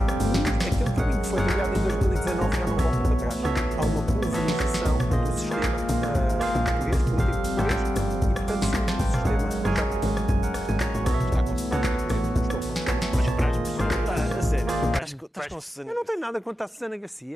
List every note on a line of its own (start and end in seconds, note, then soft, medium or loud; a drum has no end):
0.00 0.96 F3 medium
0.00 0.96 G3 medium
0.00 0.99 G3 medium
0.00 0.96 C4 medium
0.00 1.00 G4 medium
0.00 0.99 A4 medium
0.00 1.00 C5 medium
0.00 1.00 F5 loud
0.00 0.53 G5 loud
0.09 cross-stick loud
0.09 shaker medium
0.20 0.34 G1 loud
0.20 open hi-hat medium
0.20 shaker loud
0.34 0.45 G1 medium
0.34 snare medium
0.34 low bongo medium
0.34 shaker soft
0.46 0.59 G#1 loud
0.46 kick medium
0.46 clap medium
0.46 high bongo medium
0.46 shaker medium
0.60 cross-stick medium
0.60 snare medium
0.60 shaker medium
0.72 0.85 G1 loud
0.72 kick medium
0.72 open hi-hat medium
0.72 low conga medium
0.72 shaker medium
0.86 cross-stick medium
0.86 mid tom medium
0.86 shaker medium
0.96 1.35 G#1 loud
0.96 2.77 F#3 medium
0.96 1.29 G#3 medium
0.96 2.77 G#3 medium
0.96 2.77 C#4 medium
0.96 1.29 G#4 medium
0.96 1.29 A#4 medium
0.96 1.30 C#5 medium
0.96 1.30 F#5 medium
0.96 kick loud
0.96 low conga medium
0.96 shaker medium
1.12 shaker medium
1.24 open hi-hat medium
1.24 shaker medium
1.36 1.73 F#1 loud
1.36 2.09 G#3 medium
1.36 2.09 G#4 medium
1.36 2.01 A#4 medium
1.36 2.02 C#5 medium
1.36 2.02 F#5 medium
1.36 cross-stick medium
1.36 shaker soft
1.49 kick medium
1.49 clap medium
1.49 high bongo medium
1.49 shaker medium
1.64 shaker medium
1.75 1.99 G#1 medium
1.75 open hi-hat medium
1.75 low bongo medium
1.75 shaker medium
1.89 cross-stick medium
1.89 low bongo medium
1.89 shaker soft
2.01 2.39 F#1 medium
2.01 kick loud
2.01 low conga medium
2.01 shaker medium
2.16 2.27 A#4 medium
2.16 2.27 F#5 medium
2.16 shaker medium
2.27 2.41 G#5 medium
2.27 cross-stick medium
2.27 open hi-hat medium
2.27 shaker medium
2.41 2.52 G#1 medium
2.41 2.66 C#5 medium
2.41 2.66 A#5 medium
2.41 low bongo medium
2.41 shaker soft
2.53 kick medium
2.53 clap medium
2.53 high bongo medium
2.53 shaker medium
2.67 2.78 G#1 medium
2.67 2.92 C#6 medium
2.67 shaker medium
2.77 3.03 B1 loud
2.77 5.09 E3 medium
2.77 5.09 A3 medium
2.77 3.30 B3 medium
2.77 5.09 B3 medium
2.77 3.30 F#4 medium
2.77 3.31 A4 medium
2.77 3.31 C#5 medium
2.77 3.31 E5 medium
2.77 kick medium
2.77 cross-stick medium
2.77 mid tom medium
2.77 open hi-hat soft
2.77 low conga medium
2.77 shaker medium
2.93 mid tom medium
2.93 shaker medium
3.05 3.42 B1 loud
3.05 kick loud
3.05 low conga medium
3.05 shaker medium
3.19 shaker medium
3.31 open hi-hat medium
3.31 shaker medium
3.43 3.80 C#2 medium
3.43 4.16 B3 medium
3.43 4.16 F#4 medium
3.43 4.17 A4 medium
3.43 4.17 C#5 medium
3.43 4.17 E5 medium
3.43 cross-stick medium
3.43 shaker soft
3.56 kick medium
3.56 clap medium
3.56 high bongo medium
3.56 shaker medium
3.71 shaker medium
3.82 4.06 A1 medium
3.82 cross-stick medium
3.82 open hi-hat medium
3.82 low bongo medium
3.82 shaker medium
3.96 low bongo medium
3.96 shaker soft
4.08 4.50 A1 loud
4.08 kick loud
4.08 low conga medium
4.08 shaker medium
4.23 cross-stick loud
4.23 shaker medium
4.32 4.96 B3 medium
4.32 4.97 F#4 medium
4.32 4.97 A4 medium
4.32 4.98 C#5 medium
4.32 4.98 E5 loud
4.32 open hi-hat medium
4.32 shaker medium
4.48 4.83 B1 medium
4.48 snare medium
4.48 low bongo medium
4.48 shaker soft
4.60 kick medium
4.60 clap medium
4.60 high bongo medium
4.60 shaker medium
4.74 snare medium
4.74 shaker medium
4.85 5.10 B1 medium
4.85 kick medium
4.85 mid tom medium
4.85 open hi-hat soft
4.85 low conga medium
4.85 shaker medium
5.00 cross-stick medium
5.00 mid tom medium
5.00 shaker medium
5.10 5.53 A#1 loud
5.10 7.17 D#3 medium
5.10 7.17 G#3 medium
5.10 5.42 A#3 medium
5.10 7.17 A#3 medium
5.10 5.43 F4 medium
5.10 5.43 G#4 medium
5.10 5.44 C5 medium
5.10 5.44 D#5 medium
5.10 kick loud
5.10 low conga medium
5.10 shaker medium
5.25 shaker medium
5.37 open hi-hat medium
5.37 shaker medium
5.50 5.87 G#1 medium
5.50 6.23 A#3 medium
5.50 6.23 F4 medium
5.50 6.24 G#4 medium
5.50 6.24 C5 medium
5.50 6.24 F5 medium
5.50 cross-stick medium
5.50 shaker soft
5.63 kick medium
5.63 clap medium
5.63 high bongo medium
5.63 shaker medium
5.78 shaker medium
5.89 6.13 A#1 loud
5.89 open hi-hat medium
5.89 low bongo medium
5.89 shaker medium
6.03 cross-stick medium
6.03 low bongo medium
6.03 shaker soft
6.15 6.52 G#1 loud
6.15 kick loud
6.15 low conga medium
6.15 shaker medium
6.29 shaker medium
6.39 7.03 A#3 medium
6.39 7.04 F4 medium
6.39 7.04 G#4 medium
6.39 7.04 C5 medium
6.39 7.05 F5 loud
6.39 cross-stick medium
6.39 open hi-hat medium
6.39 shaker medium
6.55 6.66 A#1 loud
6.55 low bongo medium
6.55 shaker soft
6.67 kick medium
6.67 clap medium
6.67 high bongo medium
6.67 shaker medium
6.81 6.92 A#1 medium
6.81 shaker medium
6.92 7.17 B1 medium
6.92 kick medium
6.92 cross-stick medium
6.92 mid tom medium
6.92 open hi-hat soft
6.92 low conga medium
6.92 shaker medium
7.07 mid tom medium
7.07 shaker soft
7.17 7.56 G1 loud
7.17 9.23 F3 medium
7.17 7.49 G3 medium
7.17 9.23 G3 medium
7.17 9.23 C4 medium
7.17 7.50 G4 medium
7.17 7.50 A4 medium
7.17 7.50 C5 medium
7.17 7.51 F5 medium
7.17 kick loud
7.17 low conga medium
7.17 shaker medium
7.33 shaker medium
7.44 open hi-hat medium
7.44 shaker medium
7.57 7.93 G#1 loud
7.57 8.30 G3 medium
7.57 8.30 G4 medium
7.57 8.30 A4 medium
7.57 8.31 C5 medium
7.57 7.65 F#5 medium
7.57 cross-stick medium
7.57 low bongo medium
7.57 shaker soft
7.66 8.34 G5 medium
7.66 kick medium
7.66 clap loud
7.66 high bongo medium
7.70 shaker medium
7.85 shaker medium
7.96 8.20 G1 medium
7.96 cross-stick medium
7.96 open hi-hat medium
7.96 low bongo medium
7.96 shaker medium
8.10 shaker soft
8.22 8.59 G1 loud
8.22 kick loud
8.22 low conga medium
8.22 shaker medium
8.36 cross-stick loud
8.36 shaker medium
8.48 8.62 F5 medium
8.48 8.61 D6 medium
8.48 open hi-hat medium
8.48 shaker medium
8.62 8.97 G#1 medium
8.62 8.87 E5 medium
8.62 8.87 C6 medium
8.62 snare medium
8.62 low bongo medium
8.62 shaker soft
8.74 kick medium
8.74 clap medium
8.74 high bongo medium
8.74 shaker medium
8.88 8.99 C5 medium
8.88 8.99 A5 medium
8.88 cross-stick medium
8.88 snare medium
8.88 shaker medium
8.99 9.24 G#1 medium
8.99 9.13 B4 medium
8.99 9.13 G5 medium
8.99 kick medium
8.99 open hi-hat soft
8.99 low conga medium
8.99 shaker medium
9.14 9.39 A4 medium
9.14 9.38 F5 medium
9.14 cross-stick medium
9.14 mid tom medium
9.14 shaker medium
9.24 9.63 G#1 loud
9.24 11.05 F#3 medium
9.24 9.56 G#3 medium
9.24 11.05 G#3 medium
9.24 11.05 C#4 medium
9.24 9.56 G#4 medium
9.24 9.57 A#4 medium
9.24 9.57 C#5 medium
9.24 9.58 F#5 medium
9.24 kick loud
9.24 low conga medium
9.24 shaker medium
9.39 shaker medium
9.51 open hi-hat medium
9.51 shaker medium
9.64 10.00 F#1 loud
9.64 10.37 G#3 medium
9.64 10.37 G#4 medium
9.64 10.29 A#4 medium
9.64 10.29 C#5 medium
9.64 10.28 G#5 medium
9.64 cross-stick medium
9.64 shaker soft
9.77 kick medium
9.77 clap medium
9.77 high bongo medium
9.77 shaker medium
9.92 shaker medium
10.02 10.27 G#1 medium
10.02 open hi-hat medium
10.02 low bongo medium
10.02 shaker medium
10.17 cross-stick medium
10.17 low bongo medium
10.17 shaker soft
10.29 10.66 F#1 loud
10.29 10.42 G#5 medium
10.29 kick loud
10.29 low conga medium
10.29 shaker medium
10.43 10.68 A#4 medium
10.43 10.68 F#5 medium
10.43 shaker medium
10.54 cross-stick medium
10.54 open hi-hat medium
10.54 shaker medium
10.69 10.80 G#1 medium
10.69 10.80 G#5 medium
10.69 low bongo medium
10.69 shaker soft
10.80 10.94 C#5 medium
10.80 10.94 A#5 medium
10.80 kick medium
10.80 clap medium
10.80 high bongo medium
10.80 shaker medium
10.95 11.06 G#1 medium
10.95 11.19 C#6 medium
10.95 shaker medium
11.05 11.30 B1 loud
11.05 13.37 E3 medium
11.05 13.37 A3 medium
11.05 11.57 B3 medium
11.05 13.37 B3 medium
11.05 11.58 F#4 medium
11.05 11.58 A4 medium
11.05 11.58 C#5 medium
11.05 11.14 D#5 medium
11.05 kick medium
11.05 cross-stick medium
11.05 mid tom medium
11.05 open hi-hat soft
11.05 low conga medium
11.05 shaker medium
11.14 11.62 E5 loud
11.20 mid tom medium
11.20 shaker medium
11.32 11.70 B1 loud
11.32 kick loud
11.32 low conga medium
11.32 shaker medium
11.46 shaker medium
11.58 open hi-hat medium
11.58 shaker loud
11.71 12.07 C#2 medium
11.71 12.43 B3 medium
11.71 12.44 F#4 medium
11.71 12.44 A4 medium
11.71 12.45 C#5 medium
11.71 12.45 F#5 medium
11.71 cross-stick medium
11.71 shaker medium
11.84 kick medium
11.84 clap medium
11.84 high bongo medium
11.84 shaker medium
11.99 shaker medium
12.09 12.34 A1 medium
12.09 cross-stick medium
12.09 open hi-hat medium
12.09 low bongo medium
12.09 shaker medium
12.24 low bongo medium
12.24 shaker soft
12.36 12.77 A1 loud
12.36 kick loud
12.36 low conga medium
12.36 shaker medium
12.50 cross-stick loud
12.50 shaker medium
12.62 open hi-hat medium
12.62 shaker medium
12.76 13.11 B1 medium
12.76 12.87 B4 medium
12.76 12.87 G#5 medium
12.76 snare medium
12.76 low bongo medium
12.76 shaker soft
12.87 13.01 C#5 medium
12.87 13.01 A5 medium
12.87 kick medium
12.87 clap medium
12.87 high bongo medium
12.87 shaker medium
13.01 13.13 E5 medium
13.01 13.13 C#6 medium
13.01 snare medium
13.01 shaker medium
13.13 13.37 B1 loud
13.13 13.27 D#5 medium
13.13 13.27 B5 medium
13.13 kick medium
13.13 mid tom medium
13.13 open hi-hat medium
13.13 low conga medium
13.13 shaker medium
13.27 13.53 C#5 medium
13.27 13.52 A5 medium
13.27 cross-stick medium
13.27 mid tom medium
13.27 shaker medium
13.38 13.76 A#1 loud
13.38 15.00 D#3 medium
13.38 15.00 G#3 medium
13.38 13.70 A#3 medium
13.38 15.00 A#3 medium
13.38 13.70 F4 medium
13.38 13.71 G#4 medium
13.38 13.71 C5 medium
13.38 13.72 D#5 medium
13.38 kick loud
13.38 low conga medium
13.38 shaker medium
13.53 shaker medium
13.65 open hi-hat medium
13.65 shaker medium
13.78 14.14 G#1 medium
13.78 14.50 A#3 medium
13.78 14.51 F4 medium
13.78 14.51 G#4 medium
13.78 14.52 C5 medium
13.78 14.52 F5 medium
13.78 cross-stick medium
13.78 shaker soft
13.91 kick medium
13.91 clap medium
13.91 high bongo medium
13.91 shaker medium
14.06 shaker medium
14.17 14.41 A#1 medium
14.17 open hi-hat medium
14.17 low bongo medium
14.17 shaker medium
14.31 cross-stick medium
14.31 low bongo medium
14.31 shaker soft
14.43 14.80 G#1 medium
14.43 kick loud
14.43 low conga medium
14.43 shaker medium
14.58 shaker medium
14.67 15.00 A#3 medium
14.67 15.00 F4 medium
14.67 15.00 G#4 medium
14.67 15.00 C5 medium
14.67 15.00 D5 loud
14.67 cross-stick medium
14.67 open hi-hat medium
14.67 shaker medium
14.82 14.94 A#1 medium
14.82 low bongo medium
14.82 shaker soft
14.95 kick medium
14.95 clap medium
14.95 high bongo medium
14.95 shaker medium